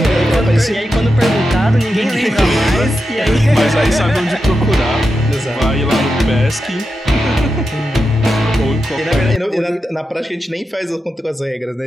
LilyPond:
<<
  \new Staff \with { instrumentName = "Distorted electric guitar" } { \clef bass \time 4/4 \key d \minor \tempo 4 = 102 <d, a, d>8 <d, a,>8 r8 <d, a,>8 <f, c f>8 <d, a,>8 r4 | <d, a, d>8 <d, a,>8 r8 <d, a,>8 <a, e a>8 <d, a,>8 r8 <d, a,>8 | <d, a, d>8 <d, a,>8 r8 <d, a,>8 <f, c f>8 <d, a,>8 r4 | <d, a, d>8 <d, a,>8 r8 <d, a,>8 <a, e a>8 <d, a,>8 r8 <d, a,>8 | }
  \new Staff \with { instrumentName = "Distorted electric guitar" } { \clef bass \time 4/4 \key d \minor <d, a, d>8 <d, a,>8 r8 <d, a,>8 <f, c f>8 <d, a,>8 r4 | <d, a, d>8 <d, a,>8 r8 <d, a,>8 <a, e a>8 <d, a,>8 r8 <d, a,>8 | <d, a, d>8 <d, a,>8 r8 <d, a,>8 <f, c f>8 <d, a,>8 r4 | <d, a, d>8 <d, a,>8 r8 <d, a,>8 <a, e a>8 <d, a,>8 r8 <d, a,>8 | }
  \new Staff \with { instrumentName = "Distorted electric guitar" } { \clef bass \time 4/4 \key d \minor <d, a, d>8 <d, a,>8 r8 <d, a,>8 <f, c f>8 <d, a,>8 r4 | <d, a, d>8 <d, a,>8 r8 <d, a,>8 <a, e a>8 <d, a,>8 r8 <d, a,>8 | <d, a, d>8 <d, a,>8 r8 <d, a,>8 <f, c f>8 <d, a,>8 r4 | <d, a, d>8 <d, a,>8 r8 <d, a,>8 <a, e a>8 <d, a,>8 r8 <d, a,>8 | }
  \new Staff \with { instrumentName = "Picked electric bass" } { \clef bass \time 4/4 \key d \minor d,,8 d,,8 r8 d,,8 f,,8 d,,8 r4 | d,,8 d,,8 r8 d,,8 a,,8 d,,8 r8 d,,8 | d,,8 d,,8 r8 d,,8 f,,8 d,,8 r4 | d,,8 d,,8 r8 d,,8 a,,8 d,,8 r8 d,,8 | }
  \new DrumStaff \with { instrumentName = "Drums" } \drummode { \time 4/4 <bd cymr>8 <bd cymr>8 cymr8 <bd cymr>8 <cymr sn>8 <bd cymr>8 cymr8 cymr8 | <bd cymr>8 <bd cymr>8 cymr8 <bd cymr>8 <cymr sn>8 <bd cymr>8 cymr8 <bd cymr>8 | <bd cymr>8 <bd cymr>8 cymr8 <bd cymr>8 <cymr sn>8 <bd cymr>8 cymr8 cymr8 | <bd cymr>8 <bd cymr>8 cymr8 <bd cymr>8 <cymr sn>8 <bd cymr>8 cymr8 <bd cymr>8 | }
>>